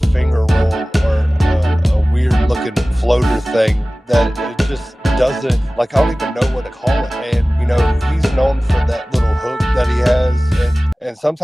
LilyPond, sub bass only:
\new Staff \with { instrumentName = "Sub bass" } { \clef bass \time 4/4 \key d \major \tempo 4 = 66 d,8 e,16 r16 d,8 e,8 d,8 cis,16 r16 b,,8 r8 | r1 | d,8. cis,16 b,,16 a,,16 d,16 r16 d,16 r16 b,,16 cis,16 d,4 | }